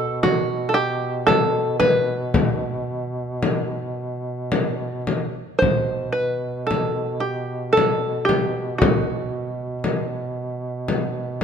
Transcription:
Already playing: duduk B2, five-string banjo A4
0.23 five-string banjo F#4, frame drum
0.69 five-string banjo A4
0.74 five-string banjo G4
1.27 five-string banjo A4, frame drum
1.80 five-string banjo B4, frame drum
2.34 frame drum
3.43 frame drum
4.52 frame drum
5.07 frame drum
5.59 duduk B2, five-string banjo C5, frame drum
6.12 five-string banjo B4
6.67 five-string banjo A4
6.71 frame drum
7.20 five-string banjo G4
7.73 five-string banjo A4
7.77 frame drum
8.25 five-string banjo G4
8.29 frame drum
8.78 five-string banjo F#4, frame drum
9.84 frame drum
10.88 frame drum

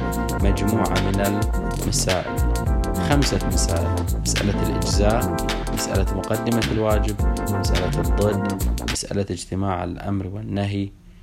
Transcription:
Already playing: wobble bass A#1
0.01 tonewheel organ A#3 C4 F4 A#4
0.13 shaker
0.29 closed hi-hat, shaker
0.40 wobble bass G1, tonewheel organ A#3 C4 F4 A4, kick, shaker
0.58 closed hi-hat
0.68 wobble bass G2, shaker
0.85 wobble bass G1, closed hi-hat, shaker
0.96 clap, shaker
1.14 tonewheel organ A#3 C4 F4 A4, closed hi-hat
1.25 tonewheel organ A#3 C4 F4 A4, clap, snare, shaker
1.42 kick, closed hi-hat, shaker
1.53 wobble bass F1, tonewheel organ A#3 C4 F4 A#4, shaker
1.71 closed hi-hat
1.74 closed hi-hat
1.76 closed hi-hat
1.79 snare, closed hi-hat, shaker
1.99 closed hi-hat, shaker
2.10 clap, shaker
2.27 tonewheel organ A#3 C4 F4 A#4
2.38 wobble bass A#1, kick, shaker
2.56 closed hi-hat, shaker
2.66 wobble bass F1, tonewheel organ A3 C4 E4 G4, kick, shaker
2.84 closed hi-hat
2.95 wobble bass F2, shaker
3.12 wobble bass F1, kick, closed hi-hat, shaker
3.23 clap, shaker
3.40 tonewheel organ A3 C4 E4 G4, closed hi-hat
3.51 wobble bass F1, tonewheel organ A3 C4 E4 G4, kick, shaker
3.69 wobble bass F2, closed hi-hat, shaker
3.71 closed hi-hat
3.76 tonewheel organ A3 C4 E4 A4, closed hi-hat, shaker
3.98 snare, closed hi-hat
4.08 wobble bass A1, kick, shaker
4.26 closed hi-hat, shaker
4.37 clap, shaker
4.54 tonewheel organ A3 C4 E4 A4
4.64 shaker
4.82 closed hi-hat, shaker
4.92 wobble bass F1, tonewheel organ A3 C4 E4 G4, kick, shaker
5.10 closed hi-hat
5.21 wobble bass F2, shaker
5.39 wobble bass F1, closed hi-hat, shaker
5.50 clap, shaker
5.67 tonewheel organ A3 C4 E4 G4, closed hi-hat
5.73 snare
5.77 tonewheel organ A3 C4 E4 G4, clap, shaker
5.95 kick, closed hi-hat, shaker
6.06 tonewheel organ A3 C4 E4 A4, shaker
6.24 closed hi-hat
6.34 tonewheel organ A3 C4 E4 G4, snare, shaker
6.52 tonewheel organ A3 C4 E4 G4, closed hi-hat, shaker
6.63 wobble bass C2, clap, shaker
6.91 tonewheel organ A3 C4 E4 G4, kick, shaker
7.08 closed hi-hat, shaker
7.19 wobble bass G1, tonewheel organ A#3 C4 F4 A4, kick, shaker
7.37 closed hi-hat
7.47 wobble bass G2, shaker
7.64 wobble bass G1, kick, closed hi-hat, shaker
7.75 clap, shaker
7.93 tonewheel organ A#3 C4 F4 A4, closed hi-hat
8.04 wobble bass G1, tonewheel organ A#3 C4 F4 A4, kick, shaker
8.21 wobble bass G2, closed hi-hat, shaker
8.32 tonewheel organ A#3 C4 F4 A#4, shaker
8.50 closed hi-hat
8.60 wobble bass A#1, kick, snare, shaker
8.78 closed hi-hat, shaker
8.89 clap, shaker

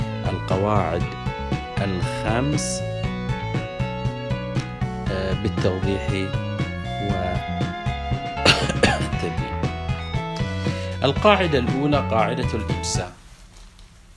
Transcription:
Already playing: clean electric guitar C#4 A4, lead electric guitar C#5
0.00 picked electric bass A2, closed hi-hat
0.16 lead electric guitar B4
0.25 picked electric bass A1, clean electric guitar D4 B4, kick, closed hi-hat
0.50 clean electric guitar C#4 A4, snare, closed hi-hat
0.75 picked electric bass B1, clean electric guitar B3 F#4, kick, open hi-hat
1.00 clean electric guitar B3 F#4, lead electric guitar B4, kick, closed hi-hat
1.26 clean electric guitar C#4 A4, kick, closed hi-hat
1.39 picked electric bass C#2
1.52 clean electric guitar B3 F#4, snare, closed hi-hat
1.77 picked electric bass B1, clean electric guitar B3 G#4, lead electric guitar D5, kick, closed hi-hat
2.02 picked electric bass B2, clean electric guitar C#4 A4, lead electric guitar C#5, kick, closed hi-hat
2.28 picked electric bass D2, clean electric guitar D4 B4, kick, closed hi-hat
2.52 picked electric bass B1, clean electric guitar F#4 C#5, lead electric guitar C#5, snare, closed hi-hat
2.79 picked electric bass A1, open hi-hat
3.03 picked electric bass B1, clean electric guitar B3 F#4, lead electric guitar B4, kick, closed hi-hat
3.29 clean electric guitar C#4 A4, kick, closed hi-hat
3.39 picked electric bass A1, lead electric guitar A4
3.54 clean electric guitar B3 F#4, lead electric guitar C#5, snare, closed hi-hat
3.79 picked electric bass B1, clean electric guitar C#4 A4, kick, closed hi-hat
4.05 picked electric bass B2, kick, closed hi-hat
4.30 picked electric bass B1, clean electric guitar D4 B4, kick, closed hi-hat
4.55 clean electric guitar B3 G#4, snare, closed hi-hat
4.81 picked electric bass B1, clean electric guitar A3 F#4, kick, open hi-hat
5.06 picked electric bass C#2, clean electric guitar G#3 F4, lead electric guitar G#4, kick, closed hi-hat
5.32 clean electric guitar B3 G#4, kick, closed hi-hat
5.44 picked electric bass F2
5.57 clean electric guitar G#3 F4, snare, closed hi-hat
5.82 picked electric bass C#2, clean electric guitar A3 F#4, lead electric guitar C#5, kick, closed hi-hat
6.08 picked electric bass C#3, clean electric guitar C#4 G#4, kick, closed hi-hat
6.33 picked electric bass G#2, clean electric guitar D4 B4, kick, closed hi-hat
6.58 picked electric bass F2, clean electric guitar F4 C#5, snare, closed hi-hat
6.84 picked electric bass B1, lead electric guitar F5, open hi-hat
7.09 picked electric bass C#2, clean electric guitar G#3 F4, kick, closed hi-hat
7.35 clean electric guitar B3 G#4, kick, closed hi-hat
7.48 picked electric bass F2
7.61 clean electric guitar G#3 F4, snare, closed hi-hat
7.86 picked electric bass C#2, clean electric guitar B3 G#4, kick, closed hi-hat
8.11 picked electric bass C#3, kick, snare
8.25 snare
8.36 picked electric bass C#2, clean electric guitar C#4 A4
8.50 snare
8.62 clean electric guitar C#4 G#4, snare
8.75 snare
8.88 picked electric bass D2, clean electric guitar G#3 F4, snare
9.00 snare
9.12 picked electric bass E2, clean electric guitar B3 F#4, kick, crash
9.37 clean electric guitar C#4 A4, kick, closed hi-hat
9.52 picked electric bass E2
9.63 clean electric guitar B3 F#4, lead electric guitar E5, snare, closed hi-hat
9.89 clean electric guitar B3 G#4, kick, closed hi-hat
9.99 lead electric guitar F#5
10.14 picked electric bass E3, clean electric guitar E4 A4, lead electric guitar E5, kick, closed hi-hat
10.39 picked electric bass F#2, clean electric guitar D4 B4, kick, closed hi-hat
10.50 lead electric guitar E5
10.65 clean electric guitar E4 B4, lead electric guitar C#5, snare, closed hi-hat
10.91 lead electric guitar B4, closed hi-hat
11.16 picked electric bass E2, clean electric guitar B3 E4, kick, closed hi-hat
11.41 clean electric guitar B3 G#4, closed hi-hat
11.54 picked electric bass E2
11.67 picked electric bass E3, clean electric guitar B3 F#4, snare, closed hi-hat
11.92 picked electric bass F#2, clean electric guitar C#4 A4, kick, closed hi-hat
12.18 picked electric bass E3, closed hi-hat
12.43 picked electric bass E2, clean electric guitar D4 B4, kick, closed hi-hat
12.69 clean electric guitar E4 A4, snare, closed hi-hat
12.95 picked electric bass G#1, clean electric guitar A3 F#4, kick, closed hi-hat

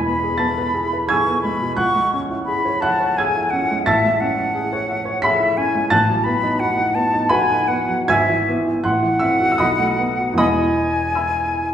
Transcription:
Already playing: grand piano E1 E2 G#3 B5 G#6 B6
0.05 grand piano B3, flute B5
0.24 grand piano G#4
0.38 grand piano B3 A5 A6
0.58 grand piano B4
0.74 grand piano G#4
0.93 grand piano B4
1.09 grand piano G#4 G#5 E6 G#6, flute C#6
1.27 grand piano B3
1.43 grand piano G#3, flute B5
1.61 grand piano B2
1.76 grand piano C#2 F#5 F#6, flute C#6
1.95 grand piano G#3
2.14 grand piano C#4
2.30 grand piano E4
2.46 grand piano G#4, flute B5
2.65 grand piano C#5
2.81 grand piano E5 F#5 F#6, flute A5
3.00 grand piano C#5
3.17 grand piano G#4 G#5 E6 G#6, flute G#5
3.37 grand piano E4
3.50 grand piano C#4, flute F#5
3.71 grand piano G#3
3.84 grand piano A1 A5 E6 A6, flute E5
4.05 grand piano G#3
4.20 grand piano C#4, flute F#5
4.38 grand piano E4
4.55 grand piano G#4
4.73 grand piano C#5
4.89 grand piano E5
5.05 grand piano C#5
5.22 grand piano G#4 B5 B6, flute E5
5.40 grand piano E4
5.57 grand piano C#4, flute G#5
5.75 grand piano G#3
5.89 grand piano A1 A5 F#6 A6, flute A5
6.09 grand piano F#3
6.24 grand piano B3, flute B5
6.43 grand piano D#4
6.60 grand piano F#4, flute F#5
6.77 grand piano D#4
6.95 grand piano B3, flute A5
7.14 grand piano D#4
7.29 grand piano F#4 B4 F#5 B5, flute G#5
7.49 grand piano D#4
7.68 grand piano B3, flute F#5
7.89 grand piano F#3
8.08 grand piano G#1 G#5 E6 G#6, flute E5
8.29 grand piano E3
8.48 grand piano B3
8.67 grand piano E4
8.83 grand piano A1 F#5 C6 F#6, flute F#5
9.02 grand piano E3
9.19 grand piano C4 E5 E6
9.40 grand piano F#4
9.52 grand piano E6
9.58 grand piano B1 D#5 B5 D#6
9.79 grand piano A3
9.99 grand piano B3
10.19 grand piano F#4
10.33 grand piano E1 E2 G#3 B3 E4
10.38 grand piano D#5 B5 D#6, flute G#5
11.15 grand piano E5 B5 E6

